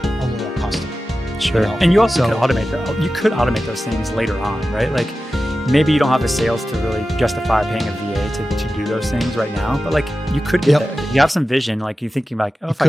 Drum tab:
HH |xxxxxxxxxxxxxxox|xxxxxxxxxxxxxxox|xxxxxxxxxxxxxxox|xxxxxxxxxxxxxxox|
TB |----x-------x---|----x-------x---|----x-------x---|----x-------x---|
SD |----o-------o---|----o-------o---|----o-------o---|----o-------o---|
BD |o--o--o-o-o---o-|---o--o-o-o---o-|---o--o-o-o---o-|o--o--o-o-o-----|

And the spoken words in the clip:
a loyal customer. Sure. You know? And you also so, could automate that. You could automate those things later on, right? Like maybe you don't have the sales to really justify paying a VA to, to do those things right now, but like you could get yep. there. If you have some vision, like you're thinking like, oh, you if could.